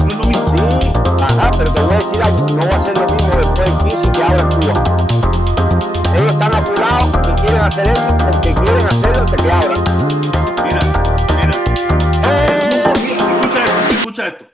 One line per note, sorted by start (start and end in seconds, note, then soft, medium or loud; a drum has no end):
0.00 1.04 D#3 medium
0.00 1.03 D5 medium
0.00 1.04 G5 medium
0.10 closed hi-hat medium
0.10 shaker soft
0.23 0.31 A#1 loud
0.23 closed hi-hat medium
0.23 shaker soft
0.33 0.54 F3 medium
0.33 0.54 A#3 medium
0.33 0.82 A#3 loud
0.33 0.54 D4 medium
0.33 0.54 D#4 medium
0.33 0.55 G4 medium
0.33 open hi-hat loud
0.47 0.78 D#2 medium
0.47 shaker medium
0.57 0.91 F3 medium
0.57 0.91 A#3 medium
0.57 0.91 D4 medium
0.57 0.91 D#4 medium
0.57 0.92 G4 medium
0.57 closed hi-hat medium
0.57 shaker medium
0.71 closed hi-hat soft
0.71 shaker soft
0.81 0.92 D#1 medium
0.81 open hi-hat loud
0.94 1.03 A#1 medium
0.94 1.04 F3 medium
0.94 1.04 A#3 medium
0.94 1.04 D4 medium
0.94 1.04 D#4 medium
0.94 1.04 G4 medium
0.94 closed hi-hat soft
0.94 shaker medium
1.05 1.25 F2 medium
1.05 1.20 F3 medium
1.05 1.20 G#3 medium
1.05 1.20 C4 medium
1.05 1.20 D#4 medium
1.05 2.94 F4 medium
1.05 1.20 G4 loud
1.05 2.94 D#5 medium
1.05 closed hi-hat medium
1.05 shaker soft
1.18 closed hi-hat soft
1.18 shaker soft
1.29 1.39 A#2 medium
1.29 open hi-hat loud
1.42 1.73 F1 medium
1.42 1.54 F3 medium
1.42 1.54 G#3 medium
1.42 1.55 C4 medium
1.42 1.55 D#4 medium
1.42 1.55 G4 loud
1.42 closed hi-hat soft
1.42 shaker medium
1.53 closed hi-hat medium
1.53 shaker soft
1.66 closed hi-hat soft
1.66 shaker soft
1.76 1.87 F2 medium
1.76 2.22 F3 medium
1.76 2.22 G#3 medium
1.76 2.22 C4 medium
1.76 2.22 D#4 medium
1.76 2.22 G4 loud
1.76 open hi-hat loud
1.90 1.98 F2 medium
1.90 shaker medium
2.00 closed hi-hat medium
2.00 shaker soft
2.14 2.22 F2 soft
2.14 closed hi-hat soft
2.14 shaker soft
2.24 2.38 F2 medium
2.24 2.69 F3 medium
2.24 2.69 G#3 medium
2.24 2.69 C4 medium
2.24 2.69 G4 medium
2.24 2.69 D#5 medium
2.24 open hi-hat loud
2.37 2.68 D3 loud
2.37 shaker medium
2.48 closed hi-hat medium
2.48 shaker medium
2.61 closed hi-hat soft
2.61 shaker soft
2.71 2.82 D#2 medium
2.71 2.86 F3 medium
2.71 2.86 G#3 medium
2.71 2.86 C4 medium
2.71 2.86 D#4 medium
2.71 2.88 F4 medium
2.71 2.87 G4 loud
2.71 open hi-hat loud
2.85 closed hi-hat soft
2.85 shaker medium
2.95 4.84 D#3 medium
2.95 3.29 F3 medium
2.95 3.29 A#3 medium
2.95 3.29 D4 medium
2.95 3.30 D#4 medium
2.95 3.30 G4 medium
2.95 4.84 D5 medium
2.95 4.84 G5 medium
2.95 closed hi-hat medium
2.95 shaker medium
3.08 3.17 D#2 soft
3.08 closed hi-hat soft
3.08 shaker soft
3.19 3.30 D#2 medium
3.19 3.36 G4 medium
3.19 open hi-hat loud
3.32 3.63 D#1 medium
3.32 3.54 F3 medium
3.32 3.54 A#3 medium
3.32 3.54 D4 medium
3.32 3.54 D#4 medium
3.32 3.54 G4 loud
3.32 closed hi-hat soft
3.32 shaker medium
3.43 closed hi-hat medium
3.43 shaker soft
3.56 closed hi-hat soft
3.56 shaker soft
3.66 3.77 D#2 medium
3.66 3.81 F3 medium
3.66 3.81 A#3 medium
3.66 3.81 D4 medium
3.66 3.82 D#4 medium
3.66 3.82 G4 medium
3.66 open hi-hat loud
3.80 3.89 D#2 medium
3.80 closed hi-hat soft
3.80 shaker medium
3.90 4.58 F4 medium
3.90 closed hi-hat medium
3.90 shaker medium
4.03 4.12 A#1 loud
4.03 closed hi-hat soft
4.03 shaker soft
4.14 4.35 F3 medium
4.14 4.35 A#3 medium
4.14 4.35 D4 medium
4.14 4.35 D#4 medium
4.14 4.36 G4 medium
4.14 open hi-hat loud
4.28 4.64 D#2 medium
4.28 shaker medium
4.38 4.72 F3 medium
4.38 4.72 A#3 medium
4.38 4.72 D4 medium
4.38 4.72 D#4 medium
4.38 4.73 G4 medium
4.38 closed hi-hat medium
4.38 shaker medium
4.51 closed hi-hat soft
4.51 shaker soft
4.62 4.77 G2 medium
4.62 open hi-hat loud
4.75 4.84 A#1 medium
4.75 4.84 F3 medium
4.75 4.84 A#3 medium
4.75 4.84 D4 medium
4.75 4.85 D#4 medium
4.75 4.85 G4 medium
4.75 closed hi-hat soft
4.75 shaker medium
4.85 5.06 F2 loud
4.85 5.00 F3 medium
4.85 5.01 G#3 medium
4.85 5.01 C4 medium
4.85 5.01 D#4 medium
4.85 6.75 F4 medium
4.85 5.01 G4 loud
4.85 6.75 D#5 medium
4.85 closed hi-hat medium
4.85 shaker medium
4.99 closed hi-hat soft
4.99 shaker soft
5.09 5.20 A#2 medium
5.09 open hi-hat loud
5.23 5.54 F1 medium
5.23 5.35 F3 medium
5.23 5.35 G#3 medium
5.23 5.35 C4 medium
5.23 5.36 D#4 medium
5.23 5.36 G4 loud
5.23 closed hi-hat soft
5.23 shaker medium
5.33 closed hi-hat medium
5.33 shaker soft
5.47 closed hi-hat soft
5.47 shaker soft
5.57 5.68 F2 medium
5.57 6.03 F3 medium
5.57 6.03 G#3 medium
5.57 6.03 C4 medium
5.57 6.03 D#4 medium
5.57 6.03 G4 loud
5.57 open hi-hat loud
5.70 5.79 F2 medium
5.70 shaker medium
5.81 closed hi-hat medium
5.81 shaker medium
5.94 6.03 F2 soft
5.94 closed hi-hat soft
5.94 shaker soft
6.05 6.19 F2 medium
6.05 6.50 F3 medium
6.05 6.50 G#3 medium
6.05 6.50 C4 medium
6.05 6.50 G4 medium
6.05 6.50 D#5 medium
6.05 open hi-hat loud
6.18 6.49 D3 loud
6.18 shaker medium
6.29 closed hi-hat medium
6.29 shaker medium
6.42 closed hi-hat soft
6.42 shaker soft
6.52 6.63 D#2 medium
6.52 6.67 F3 medium
6.52 6.67 G#3 medium
6.52 6.67 C4 medium
6.52 6.68 D#4 medium
6.52 6.69 F4 medium
6.52 6.68 G4 loud
6.52 open hi-hat loud
6.66 closed hi-hat soft
6.66 shaker medium
6.76 8.65 D#3 medium
6.76 7.10 F3 medium
6.76 7.10 A#3 medium
6.76 7.10 D4 medium
6.76 7.10 D#4 medium
6.76 7.11 G4 loud
6.76 8.65 D5 medium
6.76 8.65 G5 medium
6.76 closed hi-hat medium
6.76 shaker medium
6.90 6.98 D#2 soft
6.90 closed hi-hat medium
6.90 shaker soft
7.00 7.11 D#2 medium
7.00 open hi-hat medium
7.13 7.44 D#1 medium
7.13 7.35 F3 medium
7.13 7.35 A#3 medium
7.13 7.28 C4 medium
7.13 7.35 D4 medium
7.13 7.35 D#4 medium
7.13 7.35 G4 loud
7.13 closed hi-hat soft
7.13 shaker medium
7.24 closed hi-hat medium
7.24 shaker medium
7.37 closed hi-hat soft
7.37 shaker soft
7.48 7.59 D#2 medium
7.48 7.62 F3 medium
7.48 7.62 A#3 medium
7.48 7.63 D4 medium
7.48 7.63 D#4 medium
7.48 7.63 G4 medium
7.48 open hi-hat medium
7.61 7.70 D#2 medium
7.61 shaker medium
7.71 closed hi-hat medium
7.71 shaker medium
7.85 7.93 A#1 loud
7.85 closed hi-hat soft
7.85 shaker soft
7.95 8.16 F3 medium
7.95 8.16 A#3 medium
7.95 8.43 A#3 medium
7.95 8.16 D4 medium
7.95 8.16 D#4 medium
7.95 8.17 G4 medium
7.95 open hi-hat loud
8.09 8.40 D#2 medium
8.09 shaker medium
8.19 8.53 F3 medium
8.19 8.53 A#3 medium
8.19 8.53 D4 medium
8.19 8.53 D#4 medium
8.19 8.54 G4 loud
8.19 closed hi-hat medium
8.19 shaker medium
8.33 closed hi-hat soft
8.33 shaker soft
8.43 8.54 D#1 medium
8.43 open hi-hat loud
8.43 tambourine medium
8.56 8.65 A#1 loud
8.56 8.65 F3 medium
8.56 8.65 A#3 medium
8.56 8.65 D4 medium
8.56 8.66 D#4 medium
8.56 8.66 G4 medium
8.56 closed hi-hat soft
8.56 shaker medium
8.67 8.87 F2 medium
8.67 8.81 F3 loud
8.67 8.82 G#3 medium
8.67 8.82 C4 medium
8.67 8.82 D#4 medium
8.67 10.56 F4 medium
8.67 8.82 G4 loud
8.67 10.56 D#5 medium
8.67 closed hi-hat medium
8.67 shaker medium
8.80 closed hi-hat medium
8.80 shaker soft
8.90 9.01 A#2 medium
8.90 open hi-hat loud
9.04 9.35 F1 medium
9.04 9.16 F3 medium
9.04 9.16 G#3 medium
9.04 9.17 C4 medium
9.04 9.17 D#4 medium
9.04 9.17 G4 loud
9.04 closed hi-hat soft
9.04 shaker medium
9.14 closed hi-hat medium
9.14 shaker medium
9.28 closed hi-hat soft
9.28 shaker soft
9.38 9.49 F2 medium
9.38 9.83 F3 medium
9.38 9.84 G#3 medium
9.38 9.84 C4 medium
9.38 9.84 D#4 medium
9.38 9.84 G4 loud
9.38 open hi-hat medium
9.51 9.60 F2 medium
9.51 tambourine soft
9.51 shaker medium
9.62 closed hi-hat medium
9.62 shaker medium
9.75 9.84 F2 soft
9.75 closed hi-hat soft
9.75 shaker soft
9.86 10.01 F2 medium
9.86 10.31 F3 medium
9.86 10.31 G#3 medium
9.86 10.31 C4 medium
9.86 10.31 G4 medium
9.86 10.31 D#5 medium
9.86 open hi-hat loud
9.99 10.30 D3 medium
9.99 shaker medium
10.10 closed hi-hat medium
10.10 shaker medium
10.23 closed hi-hat soft
10.23 shaker soft
10.33 10.44 D#2 medium
10.33 10.48 F3 medium
10.33 10.48 G#3 medium
10.33 10.48 C4 medium
10.33 10.48 D#4 medium
10.33 10.50 F4 medium
10.33 10.49 G4 loud
10.33 open hi-hat loud
10.47 closed hi-hat soft
10.47 shaker medium
10.57 10.91 F3 medium
10.57 10.91 A#3 medium
10.57 10.91 D4 medium
10.57 10.92 D#4 medium
10.57 12.46 G4 medium
10.57 10.92 G4 loud
10.57 12.46 D5 medium
10.57 12.46 G5 medium
10.57 closed hi-hat medium
10.57 shaker medium
10.70 10.79 D#2 soft
10.70 closed hi-hat medium
10.70 shaker soft
10.81 10.92 D#2 medium
10.81 10.98 G4 medium
10.81 open hi-hat loud
10.94 11.26 D#1 medium
10.94 11.16 F3 medium
10.94 11.16 A#3 medium
10.94 11.16 D4 medium
10.94 11.16 D#4 medium
10.94 11.16 G4 loud
10.94 closed hi-hat soft
10.94 shaker medium
11.05 closed hi-hat medium
11.05 tambourine soft
11.05 shaker medium
11.18 closed hi-hat medium
11.18 shaker soft
11.29 11.39 D#2 medium
11.29 11.43 F3 medium
11.29 11.43 A#3 medium
11.29 11.44 D4 medium
11.29 11.44 D#4 medium
11.29 11.44 G4 medium
11.29 open hi-hat loud
11.42 11.51 D#2 medium
11.42 closed hi-hat soft
11.42 shaker medium
11.53 12.20 F4 medium
11.53 closed hi-hat medium
11.53 shaker medium
11.66 11.74 A#1 loud
11.66 closed hi-hat medium
11.66 shaker soft
11.76 open hi-hat medium
11.89 12.25 D#2 medium
11.89 12.02 F3 medium
11.89 12.02 A#3 medium
11.89 12.02 D4 medium
11.89 12.02 D#4 medium
11.89 12.02 G4 medium
11.89 closed hi-hat soft
11.89 shaker medium
12.00 closed hi-hat medium
12.00 shaker medium
12.13 closed hi-hat medium
12.13 shaker soft
12.23 12.38 G2 medium
12.23 12.45 F3 medium
12.23 12.45 A#3 medium
12.23 12.45 D4 medium
12.23 12.46 D#4 medium
12.23 12.46 G4 medium
12.23 open hi-hat loud
12.37 12.46 A#1 medium
12.37 closed hi-hat soft
12.37 shaker medium
12.48 12.67 F2 loud
12.48 12.62 F3 loud
12.48 12.63 G#3 medium
12.48 12.63 C4 medium
12.48 12.63 D#4 medium
12.48 14.04 F4 medium
12.48 12.63 G4 loud
12.48 14.04 D#5 medium
12.48 kick loud
12.48 closed hi-hat medium
12.48 riser medium
12.61 closed hi-hat medium
12.71 12.82 A#2 medium
12.71 open hi-hat loud
12.85 13.16 F1 medium
12.85 12.97 F3 loud
12.85 12.97 G#3 medium
12.85 12.97 C4 medium
12.85 12.98 D#4 medium
12.85 12.98 G4 loud
12.85 closed hi-hat soft
12.95 kick loud
12.95 snare loud
12.95 closed hi-hat medium
13.08 closed hi-hat medium
13.19 13.30 F2 medium
13.19 13.65 F3 medium
13.19 13.65 G#3 medium
13.19 13.65 C4 medium
13.19 13.65 D#4 medium
13.19 13.65 G4 medium
13.19 open hi-hat loud
13.32 13.41 F2 medium
13.43 kick loud
13.43 closed hi-hat medium
13.56 13.65 F2 soft
13.56 closed hi-hat medium
13.67 13.81 F2 medium
13.67 14.04 F3 medium
13.67 14.04 G#3 medium
13.67 14.04 C4 medium
13.67 14.04 G4 medium
13.67 14.04 D#5 medium
13.67 open hi-hat loud
13.80 14.04 D3 loud
13.90 kick loud
13.90 snare loud
13.90 closed hi-hat medium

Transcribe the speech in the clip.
No es lo mismo. Sí, Ajá, pero te voy a decir algo, no va a ser lo mismo después del 15 que abra Cuba. Ellos están apurados y quieren hacer eso porque quieren hacerlo antes que abran. Mira, mira. No, El mundo- mira, escucha esto, escucha esto.